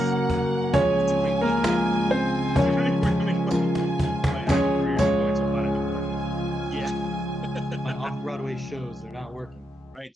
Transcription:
0.00 0.70 F#1 medium
0.00 0.70 F#2 medium
0.00 0.74 F#2 medium
0.00 0.73 C#3 medium
0.00 4.45 C#3 medium
0.00 0.71 F#3 medium
0.00 0.76 F#3 medium
0.00 0.70 A#3 medium
0.00 0.71 A#3 medium
0.00 0.76 A#3 medium
0.00 0.83 A#3 medium
0.00 0.73 C#4 medium
0.00 1.18 C#4 medium
0.00 0.70 F#4 medium
0.00 0.76 F#4 medium
0.00 0.82 F#4 medium
0.00 0.70 A#4 medium
0.00 0.76 A#4 medium
0.00 0.74 F#5 loud
0.29 cajon bass medium
0.73 4.45 C#2 medium
0.73 4.45 C#3 medium
0.73 4.45 F3 medium
0.73 1.59 F3 medium
0.73 1.59 G#3 medium
0.73 4.45 G#3 medium
0.73 1.59 C#4 medium
0.73 1.38 C#4 medium
0.73 4.45 F4 medium
0.73 1.59 F4 medium
0.73 1.59 G#4 medium
0.73 1.43 C#5 loud
0.73 3.50 G#5 loud
0.73 cajon bass loud
1.18 3.03 C#4 medium
1.18 cajon slap soft
1.41 2.06 A#3 medium
1.41 2.12 A#4 medium
1.63 2.51 F3 medium
1.63 2.51 G#3 medium
1.63 2.56 G#3 medium
1.63 2.51 F4 medium
1.63 3.51 F4 medium
1.63 2.51 G#4 medium
1.63 cajon slap loud
1.63 tambourine medium
2.09 2.54 C4 medium
2.09 2.58 C5 medium
2.09 cajon slap soft
2.55 3.46 F3 medium
2.55 3.46 G#3 medium
2.55 4.51 G#3 medium
2.55 3.46 C#4 medium
2.55 3.96 C#4 medium
2.55 3.46 F4 medium
2.55 3.46 A#4 medium
2.55 3.96 C#5 medium
2.55 cajon bass medium
3.03 4.53 C#4 medium
3.03 cajon bass medium
3.50 4.44 F3 medium
3.50 4.44 G#3 medium
3.50 4.44 C#4 medium
3.50 4.44 F4 medium
3.50 4.55 F4 medium
3.50 4.44 A#4 medium
3.50 4.45 G#5 medium
3.50 cajon slap medium
3.50 tambourine medium
3.75 cajon slap medium
3.99 cajon bass medium
4.24 cajon bass loud
4.47 4.77 C#2 medium
4.47 4.96 C#3 medium
4.47 8.44 C#3 medium
4.47 8.44 F3 medium
4.47 4.99 F3 medium
4.47 4.76 G#3 medium
4.47 8.44 G#3 medium
4.47 4.76 C#4 medium
4.47 8.44 F4 medium
4.47 4.77 F4 medium
4.47 4.77 C#5 medium
4.47 4.77 G#5 medium
4.47 cajon bass loud
4.47 cajon slap medium
4.47 tambourine medium
4.51 5.01 G#3 medium
4.51 5.03 C#4 medium
4.51 4.78 G#4 medium
4.56 5.05 F4 medium
4.96 8.94 C#2 medium
4.96 8.96 C#3 medium
4.96 8.99 F3 medium
4.96 8.92 G#3 medium
4.96 8.93 C#4 medium
4.96 8.95 F4 medium
4.96 8.96 G#4 medium
4.96 8.95 C#5 medium
4.96 8.94 G#5 medium
4.96 cajon bass medium
4.96 tambourine medium
5.01 9.01 G#3 medium
5.01 9.03 C#4 medium
5.01 9.05 F4 medium

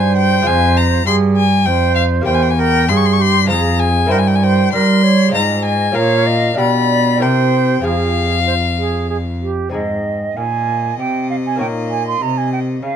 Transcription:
0.00 0.43 G2 medium
0.00 0.46 G2 medium
0.00 0.41 G#3 medium
0.00 0.42 D#4 medium
0.00 0.42 C5 medium
0.00 1.04 C5 medium
0.00 0.16 G#5 medium
0.17 0.48 G5 loud
0.42 1.02 G#3 medium
0.42 2.20 F4 medium
0.42 2.21 C5 medium
0.46 1.02 F2 medium
0.46 1.05 F2 medium
0.46 0.78 G#5 loud
0.77 1.06 A#5 loud
1.06 1.62 G2 medium
1.06 1.67 G2 medium
1.06 1.44 G#4 medium
1.06 1.15 C6 loud
1.36 1.67 G#5 loud
1.65 2.22 F2 medium
1.65 2.25 F2 medium
1.65 2.23 C5 medium
1.65 1.95 G5 loud
1.95 2.03 F5 loud
2.21 3.44 A#3 medium
2.21 3.44 G4 medium
2.21 3.45 C5 medium
2.25 2.84 E2 medium
2.25 2.90 E2 medium
2.25 2.57 C5 medium
2.25 2.35 G5 loud
2.34 2.44 G#5 medium
2.42 2.52 G5 medium
2.50 2.61 G#5 medium
2.58 2.88 A#4 medium
2.58 2.90 G5 loud
2.88 3.46 G2 medium
2.88 3.51 G2 medium
2.88 3.21 G#4 medium
2.88 2.98 C6 loud
2.96 3.07 C#6 loud
3.05 3.14 C6 medium
3.12 3.22 C#6 loud
3.19 3.48 G4 medium
3.19 3.49 C6 loud
3.45 4.06 G#3 medium
3.45 4.07 F4 medium
3.45 4.09 G#4 medium
3.45 4.08 C5 medium
3.49 4.10 F2 medium
3.49 4.07 F2 medium
3.49 3.81 A#5 medium
3.79 4.12 G#5 loud
4.06 5.29 A#3 medium
4.06 5.30 E4 medium
4.06 5.30 C5 medium
4.11 4.69 G2 medium
4.11 4.72 G2 medium
4.11 4.18 A#4 medium
4.11 4.19 G5 medium
4.18 4.29 G#5 medium
4.27 4.37 G5 medium
4.35 4.45 G#5 medium
4.41 4.72 C5 medium
4.41 4.73 G5 loud
4.73 5.28 G3 medium
4.73 5.34 G3 medium
4.73 5.05 A#4 medium
4.73 5.33 C6 loud
5.03 5.36 C#5 medium
5.29 5.91 G#3 medium
5.29 5.91 C4 medium
5.29 5.92 F4 medium
5.33 5.94 G#2 medium
5.33 5.92 G#2 medium
5.33 5.93 C5 medium
5.33 5.95 D#5 medium
5.33 5.64 A#5 loud
5.65 5.97 G#5 loud
5.92 6.54 C#4 medium
5.92 6.54 F4 medium
5.92 6.56 A#4 medium
5.92 6.28 C#5 medium
5.92 6.59 F5 loud
5.96 6.55 A#2 medium
6.27 6.61 D#5 medium
6.54 7.17 D4 medium
6.54 7.18 F4 medium
6.54 7.19 G4 medium
6.59 7.17 B2 medium
6.59 7.23 B2 medium
6.59 7.23 D5 medium
6.59 7.23 B5 loud
7.17 7.79 C4 medium
7.17 7.81 E4 soft
7.17 7.82 A#4 medium
7.21 7.80 C3 medium
7.21 7.84 C3 medium
7.21 7.83 C5 medium
7.21 7.85 G5 medium
7.80 9.68 C4 medium
7.80 9.68 F4 medium
7.80 9.69 G#4 medium
7.80 8.39 G#4 medium
7.80 9.42 F5 loud
7.84 9.49 F2 medium
7.84 9.50 F2 medium
8.47 8.54 C5 medium
8.78 9.09 G#4 medium
9.10 9.17 G#4 medium
9.42 9.73 G4 medium
9.69 10.33 G#2 medium
9.69 11.55 C4 soft
9.69 11.55 D#4 soft
9.69 11.56 G#4 soft
9.69 10.38 D#5 medium
9.74 10.34 G#2 soft
10.37 10.95 A#2 soft
10.37 10.98 A#2 medium
10.37 12.96 D#5 medium
10.37 10.99 G#5 medium
10.99 11.56 C3 soft
10.99 11.62 C3 medium
10.99 11.29 G5 medium
11.30 11.36 F5 medium
11.46 11.59 G#5 medium
11.56 12.96 A#3 soft
11.56 12.96 D#4 soft
11.56 12.96 C#5 soft
11.60 12.18 A#2 soft
11.60 12.21 A#2 medium
11.60 11.67 G5 medium
11.90 12.06 G#5 medium
12.07 12.24 C6 medium
12.21 12.79 C3 soft
12.21 12.82 C3 medium
12.21 12.39 A#5 medium
12.38 12.52 G#5 medium
12.53 12.60 G5 medium
12.82 12.96 C#3 soft
12.82 12.96 C#3 medium
12.82 12.96 F5 medium

